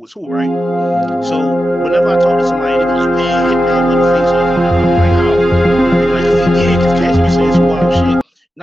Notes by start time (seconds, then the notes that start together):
0.24 F1 F3 C4 G#4 C5 F5
4.57 F3
4.71 F2
4.84 F3
4.97 F2
5.11 F2
5.38 F3
5.52 F2
5.65 F3
5.79 C4
5.92 F3
6.19 F3
6.33 F2
6.46 F3
6.60 F2
6.73 F2
7.00 F3
7.14 F2
7.27 F3
7.41 C4
7.54 F3
7.81 F3
7.95 F2
8.08 F3